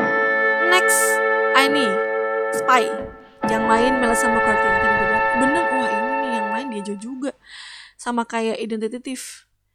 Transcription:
Already playing: A3 C#4 E4 A4
0.00 A2 A4
1.67 frame drum
2.54 frame drum
2.98 frame drum
3.43 A2 A4 A5, frame drum
3.50 A3
3.57 C#4
3.64 E4
3.71 C#5

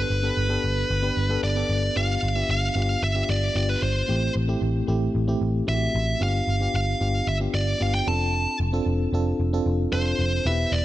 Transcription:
Already playing: B3 D4 G4 A4 B4
0.10 G1
0.23 B3 D4 G4 A4
0.37 G1
0.49 B3 D4 G4 A4
0.64 G1
0.90 G1
1.02 B3 D4 G4 B4
1.17 G1
1.29 B3 D4 G4 A4
1.43 G1 D5
1.56 B3 D4 G4 A4
1.69 G1
1.96 G1 B3 D4 F4 G4 F5
2.23 G1
2.35 B3 D4 F4 G4 E5
2.49 G1 F5
2.76 G1 B3 D4 F4 G4
3.02 G1 E5
3.15 B3 D4 F4 G4
3.29 G1 D5
3.54 G1 B3 D4 F4 G4 D5
3.69 B4
3.82 G1 C5
4.08 A1 A3 C4 E4 G4
4.36 A1
4.48 A3 C4 E4 G4
4.62 A1
4.87 A1 A3 C4 E4 G4
5.15 A1
5.28 A3 C4 E4 G4
5.41 A1
5.67 A1 A3 C4 E4 F#4 E5
5.75 G4
5.95 A1
6.20 G1 B3 D4 F4 G4 F5
6.47 G1
6.60 B3 D4 F4 G4
6.74 G1 F5
7.00 G1 B3 D4 F4 G4
7.27 G1 E5
7.40 B3 D4 F4 G4
7.54 G1 D5
7.80 G1 B3 D4 F4 G4 F5
7.94 G5
8.06 F1 C4 D4 F4 A4 A5
8.60 F1
8.73 C4 D4 F4 A4
8.86 F1
9.13 F1 C4 D4 F4 A4
9.40 F1
9.53 C4 D4 F4 A4
9.66 F1
9.93 F1 C4 D4 F4 A4 C5
10.19 F1
10.45 E1 B3 E4 G4 B4 E5
10.72 E1 D5

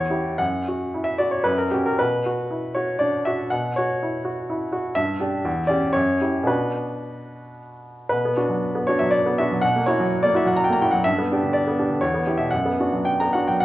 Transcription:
Already playing: E2 C#5
0.10 E4 G4
0.38 F#2 F#5
0.68 F#4
0.94 E4
1.04 E5
1.18 F#4 D5
1.31 C#5
1.44 F#2 B4
1.58 A#4
1.71 C#4 F#4 G4
1.86 A#4
1.99 B2 B4
2.26 F#4
2.50 E4
2.75 F#4 C#5
2.99 D4 D5
3.25 F#4 E5
3.50 B2 F#5
3.76 F#4 C#5
4.02 E4
4.25 F#4
4.50 E4
4.72 F#4
4.95 G2 E5
5.20 D4 G4
5.45 E2
5.67 C#4 G4 D5
5.93 F#2 C#5
6.21 E4 G4
6.43 B2 B3 D4 F#4 B4
8.09 B2 B4
8.25 B3
8.37 D4 F#4
8.49 F#3
8.75 B3
8.87 D4 F#4 C#5
8.99 F#3 E5
9.11 D5
9.26 B3
9.38 D4 F#4 E5
9.52 F#3
9.61 B2 F#5
9.76 A#3
9.86 E4 F#4 C#5
10.00 F#3
10.23 A#3 D5
10.34 E4 F#4 E5
10.45 F#3 F#5
10.56 A#5
10.64 G5
10.69 A#3 A#5
10.81 E4 F#4 G5
10.91 F#3 F#5
11.04 G2 E5
11.18 B3
11.32 D4 G4
11.43 D3
11.53 D5
11.67 B3
11.79 D4 G4
11.90 D3
12.01 E2 C#5
12.14 B3
12.27 E4 G4
12.38 B2 E5
12.51 F#2 F#5
12.66 B3
12.80 D4 F#4
12.93 F#3
13.05 G5
13.20 B3 A#5
13.33 D4 F#4 F#5
13.48 F#3 G5
13.60 F#5

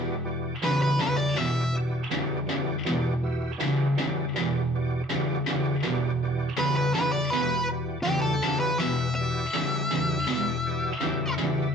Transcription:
Already playing: E2 B2 E3 F#4 G4 D5
0.24 E3 F#4 G4 D5
0.63 E2 C#3 E3 F#4 G4 B4 D5
0.82 B4
0.97 E2 E3 F#4 G4 D5
1.01 C#3 B4
1.16 D5
1.34 E2 B2 E3 F#4 G4 D5
1.38 E5
1.72 E3 F#4 G4 D5
2.10 E2 C#3 E3 F#4 G4 D5
2.47 E2 C#3 E3 F#4 G4 D5
2.85 E2 B2 E3 F#4 G4 D5
3.23 E3 F#4 G4 E5
3.58 E2 C#3 E3 F#4 G4 D5
3.96 E2 C#3 E3 F#4 G4 D5
4.34 E2 B2 E3 F#4 G4 D5
4.75 E3 F#4 G4 D5
5.10 E2 C#3 E3 F#4 G4 D5
5.46 E2 C#3 E3 F#4 G4 D5
5.82 E2 B2 E3 F#4 G4 D5
6.23 E3 F#4 G4 D5
6.57 E2 C#3 E3 F#4 G4 B4 D5
6.76 B4
6.93 E2 C#3 E3 F#4 G4 B4 D5
7.11 D5
7.30 E2 B2 E3 F#4 G4 B4 E5
7.71 E3 F#4 G4 D5
8.03 E2 C#3 G4
8.08 E3 F#4 G4 D5
8.21 A4
8.43 E2 C#3 E3 F#4 G4 D5
8.60 B4
8.78 E2 B2 E3 F#4 G4 B4 E5
9.15 E3 G4 E5
9.19 F#4 D5
9.53 E2 C#3 E3 F#4 G4 D5
9.91 E2 C#3 E3 F#4 G4 D5
10.27 E2 B2 E3 F#4 G4 D5
10.66 E3 F#4 G4 D5
11.01 E2 C#3 E3 F#4 G4 D5 G5
11.23 E5
11.38 E2 C#3 E3 F#4
11.42 G4 D5

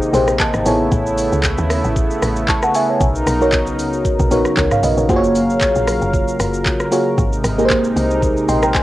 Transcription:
Already playing: C3 D#3 A#3 D#4 G4 G#4 C5 D#5 G5
0.02 shaker
0.13 A#1 A#3 D#4 G4 G#4 C5, open hi-hat, shaker
0.28 cross-stick, shaker
0.40 A5, kick, clap, shaker
0.54 G#1, cross-stick, shaker
0.66 A1 C#3 A3 B3 E4 G#4 A4 C#5, open hi-hat, shaker
0.92 A1, kick, shaker
1.06 shaker
1.18 open hi-hat, shaker
1.32 C#2, shaker
1.43 kick, clap, shaker
1.58 D#2, shaker
1.70 cross-stick, open hi-hat, shaker
1.84 A1, shaker
1.96 kick, shaker
2.11 shaker
2.22 A1, cross-stick, open hi-hat, shaker
2.36 shaker
2.48 A5 C#6, kick, clap, shaker
2.62 F#5 A5, cross-stick, shaker
2.75 E5 G#5, open hi-hat, shaker
2.89 C#5 E5
3.00 B1 F#3 D#4 A#4, kick, shaker
3.15 shaker
3.27 B1, cross-stick, open hi-hat, shaker
3.41 B3 D#4 F#4 A#4 C#5, shaker
3.52 kick, clap, shaker
3.67 shaker
3.79 C#2, open hi-hat, shaker
3.93 shaker
4.05 kick, shaker
4.19 B1, kick, shaker
4.31 A#1 B3 D#4 F#4 A#4 C#5, open hi-hat, shaker
4.45 cross-stick, shaker
4.57 C#2 A#4 C#5, kick, clap, shaker
4.71 C#5 F5, cross-stick, mid tom, shaker
4.83 B1 B4 D#5, open hi-hat, shaker
4.97 A#1 A#4 C#5, shaker
5.09 F#1 A#3 F4 F#4 G#4 C5 F5, kick, shaker
5.16 C#5
5.24 shaker
5.35 open hi-hat, shaker
5.50 G#1, shaker
5.61 kick, clap, shaker
5.75 A#1, shaker
5.87 cross-stick, open hi-hat, shaker
6.02 F#1, shaker
6.13 kick, shaker
6.28 shaker
6.40 F#1, cross-stick, open hi-hat, shaker
6.54 shaker
6.66 kick, clap, shaker
6.80 cross-stick, shaker
6.91 A#3 F4 F#4 G#4 C#5, open hi-hat, shaker
7.18 G#1 C3 G#3 D#4, kick, shaker
7.33 shaker
7.44 G#1, cross-stick, open hi-hat, shaker
7.58 A#3 D#4 G4 G#4 A#4, shaker
7.65 C5
7.70 kick, clap, shaker
7.84 shaker
7.96 C2, open hi-hat, shaker
8.11 shaker
8.22 kick, shaker
8.37 shaker
8.49 A#1 D#5 G5 C6, open hi-hat, shaker
8.62 G5 A#5, cross-stick, shaker
8.75 G#5, kick, clap, shaker

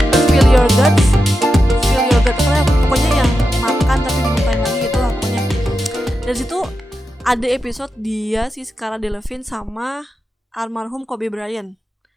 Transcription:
Already playing: F4 F5
0.00 finger snap
0.12 A#3 D4 D#4 F4 C5, muted fingered electric bass stroke, open hi-hat, tambourine, high conga
0.28 D#2 C4, closed hi-hat, tambourine, muted conga
0.40 G1 A#3 D4 F4 G4 A4 F5, kick, closed hi-hat, tambourine
0.57 muted conga
0.69 G2, open hi-hat, tambourine
0.85 G5, closed hi-hat, tambourine
0.98 G4, kick, snare, closed hi-hat, tambourine, high conga
1.13 G4, closed hi-hat, low conga
1.26 open hi-hat, tambourine
1.41 A#3 D4 F4 A5, closed hi-hat, tambourine
1.54 F1 G4, kick, closed hi-hat, tambourine, muted conga, high conga
1.70 A#4, closed hi-hat
1.82 G1 G4, open hi-hat, tambourine
1.98 G5, tambourine
2.11 G3, kick, snare, closed hi-hat, tambourine
2.27 finger snap
2.39 D2 D4, open hi-hat, tambourine
2.55 D3, tambourine, muted conga
2.67 C4 D4 F4 A4, kick, closed hi-hat, tambourine
2.83 muted conga
2.96 A1, open hi-hat, tambourine
3.11 D5, closed hi-hat, tambourine
3.24 D4, kick, snare, closed hi-hat, tambourine, high conga
3.39 D4, closed hi-hat, low conga
3.52 open hi-hat, tambourine
3.67 C4 D4 F4 A4, closed hi-hat, tambourine
3.80 D2 D4, kick, closed hi-hat, tambourine, high conga
3.96 F4, closed hi-hat
4.09 D2 D4, open hi-hat, tambourine, muted conga
4.24 D5, tambourine
4.31 D5
4.37 D3 C#5, kick, snare, closed hi-hat, tambourine
4.53 A1, finger snap
4.65 G4, open hi-hat, tambourine, high conga
4.81 G3, tambourine, muted conga
4.93 G1 B3 D#4 F4 G4 B4, kick, closed hi-hat, tambourine
5.10 muted conga
5.22 G2, open hi-hat, tambourine
5.37 G5, closed hi-hat, tambourine
5.50 G4 A#4, kick, snare, closed hi-hat, tambourine, high conga
5.66 G4, closed hi-hat, low conga
5.78 open hi-hat, tambourine
5.93 B3 D#4 F4 A#4, closed hi-hat, tambourine
6.07 F1 G4 B4, kick, closed hi-hat, tambourine, muted conga, high conga
6.22 A#4, closed hi-hat
6.35 G1 G4 A#4, open hi-hat, tambourine
6.50 G5, tambourine
6.63 G3 G4, kick, snare, closed hi-hat, tambourine
6.80 finger snap
6.92 C2 G4, open hi-hat, tambourine
7.07 G3, tambourine, muted conga
7.19 A#3 D4 D#4 G4 C5, kick, closed hi-hat, tambourine
7.36 closed hi-hat, muted conga
7.48 G1, open hi-hat, tambourine
7.64 C6, finger snap, closed hi-hat, tambourine
7.76 C5, kick, snare, closed hi-hat, tambourine, high conga
7.92 C5, closed hi-hat, low conga
8.04 kick, open hi-hat, tambourine, high conga
8.20 A#3 D4 D#4 G4, closed hi-hat, tambourine
8.33 C5, kick, closed hi-hat, tambourine, high conga
8.49 D#5, closed hi-hat
8.61 G1 A#3 D#4 G4, snare, open hi-hat, tambourine, muted conga
8.77 C6, finger snap, closed hi-hat, tambourine
8.90 A#4, kick, snare, closed hi-hat, tambourine
9.06 C6, finger snap
9.18 A#3 D4 D#4 F4 C6, open hi-hat, tambourine, high conga
9.33 C4, closed hi-hat, tambourine, muted conga

